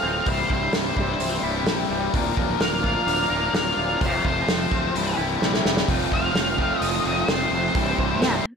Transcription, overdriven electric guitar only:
Already playing: F2 C3 F3 A3 C4 F4
0.25 C2 G2 C3 G3 E4
0.49 C3 G3 E4
0.73 G2 C3 G3 E4
0.97 C3 G3 E4
1.43 C3 G3 E4
1.66 C2 G2 C3 G3 E4
2.13 A#2 F3 A#3 D4 F4 A#4
2.36 A#3 D4 F4 A#4
2.60 A#3 D4 F4 A#4
2.84 A#3 D4 F4 A#4
3.30 A#3 D4 F4 A#4
3.53 A#2 F3 A#3 D4 F4 A#4
4.00 F2 C3 F3 A3 C4 F4
4.24 F3 A3 C4 F4
4.47 F3 A3 C4 F4
4.71 F3 A3 C4 F4
4.94 C2 G2 C3 G3 E4
5.18 C3 G3 E4
5.40 C2 G2 C3 G3 E4
5.88 F2 C3 F3 A3 C4 F4
6.11 F3 A3 C4 F4
6.34 F3 A3 C4 F4
6.58 F3 A3 C4 F4
7.04 F3 A3 C4 F4
7.28 F2 C3 F3 A3 C4 F4
7.74 C2 G2 C3 G3 E4
7.97 C3 G3 E4
8.21 G2 C3 G3 E4

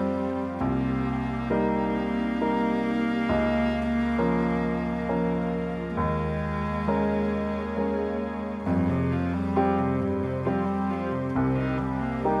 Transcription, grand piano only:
Already playing: G3 C4 C5
0.61 C2
1.50 G3 D#4 A#4
2.41 G3 D#4 A#4
3.29 C#2
4.18 F3 C#4 A#4
5.09 F3 C#4 A#4
5.97 D#2
6.87 G#3 C#4 A#4
7.77 G#3 C#4 A#4
8.66 F2
9.56 G3 C4 G4
10.46 G3 C4 G4
11.36 C2
12.24 A#3 D#4 G4

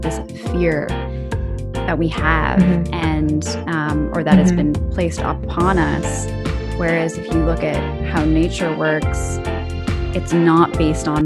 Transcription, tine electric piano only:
Already playing: A3 E4 F4 C5
0.43 A#3 F4
0.47 G4 B4
0.56 C5
2.15 A#3 F4 A4
2.21 D5
3.86 A3 E4
3.90 G4 C5
5.57 A3 D4
5.61 F4 C5
7.29 A#3 F4 G4
7.35 D5
9.00 C4 F4 A4
9.06 F5
10.71 C4 G4 A4
10.77 E5

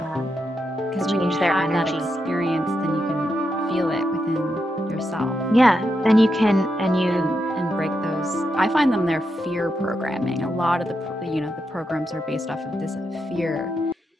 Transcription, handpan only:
Already playing: D5 E5
0.15 C3 C4
0.37 E5
0.57 G5
0.78 A4
0.99 G5
1.20 A4
1.41 G5
1.83 E5
2.25 C4
2.46 G5
2.67 G3
2.89 C5
3.09 E5
3.30 E4
3.52 G5
3.73 E4
4.36 C5
4.57 G4
4.78 G3
4.99 E5
5.20 C3 C4
5.40 E5
5.62 G5
5.83 A4
6.03 G5
6.25 A4
6.46 G5
6.87 E5
7.09 C5
7.29 C4
7.50 G5
7.71 G3
7.92 C5
8.13 E5
8.34 E4
8.54 G5
8.76 E4
8.97 E5
9.38 C5
9.59 G4
9.80 G3
10.01 E5
10.22 C3 C4
10.43 E5
10.64 G5
10.86 A4
11.06 G5
11.27 A4
11.48 G5
11.90 E5
12.11 C5
12.31 C4
12.52 G5
12.73 G3
13.15 E5
13.36 E4
13.56 G5
13.77 E4

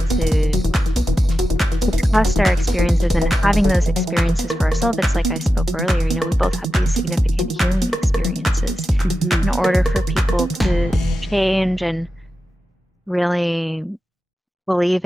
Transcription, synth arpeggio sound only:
0.00 E3
0.10 B3
0.22 E3
0.43 E3
0.53 F#3
0.65 E3
0.86 E3
0.96 B3
1.07 E3
1.29 E3
1.39 F#3
1.50 E3
1.72 E3
1.82 B3
1.93 E3
2.15 E3
2.25 F#3
2.36 E3
2.57 E3
2.68 B3
2.79 E3
3.00 E3
3.10 E3
3.22 E3
3.43 E3
3.53 E3
3.65 D3
3.86 E3
3.96 F#3
4.07 E3
4.29 E3
4.39 B3
4.50 E3
4.72 E3
4.82 F#3
4.93 E3
5.14 E3
5.25 B3
5.36 E3
5.57 E3
5.68 F#3
5.79 E3
6.00 E3
6.10 B3
6.21 E3
6.43 E3
6.53 F#3
6.64 E3
6.86 E3
6.96 B3
7.07 E3
7.29 E3
7.39 F#3
7.50 E3
7.72 E3
7.82 B3
7.93 E3
8.14 E3
8.25 F#3
8.36 E3
8.57 E3
8.67 B3
8.79 E3
9.00 E3
9.10 F#3
9.22 E3
9.43 E3
9.53 B3
9.65 E3
9.86 E3
9.96 G3
10.07 E3
10.29 F#3
10.39 C4
10.50 E3
10.60 E3
10.93 E3

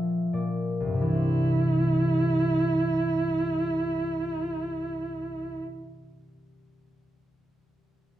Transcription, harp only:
Already playing: A#2 F3 E5 G5
0.33 A#2 D5
0.80 C2
0.87 G2
0.94 C3
1.01 E3
1.08 G3
1.14 C4

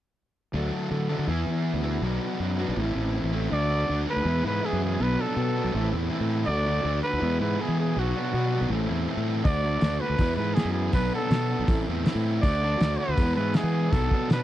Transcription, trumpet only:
3.53 D5
4.10 B4
4.47 B4
4.66 G#4
4.84 G#4
5.02 B4
5.21 A4
6.46 D5
7.03 B4
7.40 B4
7.61 G#4
7.79 G#4
7.99 F#4
9.45 D5
10.00 B4
10.36 B4
10.54 G#4
10.73 G#4
10.94 B4
11.15 A4
12.42 D5
12.98 B4
13.36 B4
13.56 G#4
13.92 A4
14.32 B4

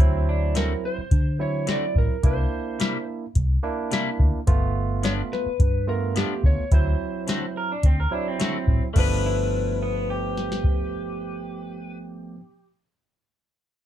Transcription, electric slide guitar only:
0.57 A#4
0.85 C5
1.41 C#5
1.71 D5
1.98 A#4
2.27 C5
5.04 C#5
5.33 B4
5.89 A#4
6.17 G4
6.46 C#5
6.74 C5
8.98 B4

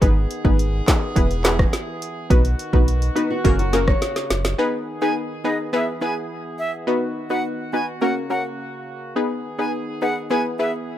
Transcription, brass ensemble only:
0.02 D#3 B3 G#4
1.16 E3
2.30 D#3 B3 F#4
3.45 C#3 A#3
4.59 D#3 B3 G#4
5.73 E3 G#4
6.88 D#3 F#4
8.02 C#3 A#3
9.16 D#3 B3 G#4
10.31 E3 B3 G#4

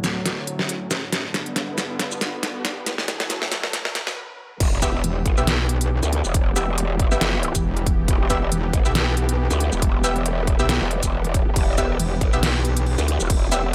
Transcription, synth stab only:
4.82 B3 G4 E5
5.37 B3 G4 E5
6.56 B3 G4 E5
7.11 B3 G4 E5
8.30 B3 G4 E5
8.85 B3 G4 E5
10.04 B3 G4 E5
10.59 B3 G4 E5
11.78 B3 G4 E5
12.33 B3 G4 E5
13.52 B3 G4 E5

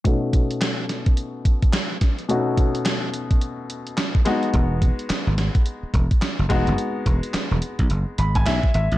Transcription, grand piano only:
0.04 B2 A3 C#4 D#4 F#4
2.29 B2 A3 C#4 D#4 F#4
4.25 G#3 B3 D#4 F#4
6.49 G#3 B3 D#4 F#4
8.19 B5
8.36 G#5
8.46 E5
8.74 E5

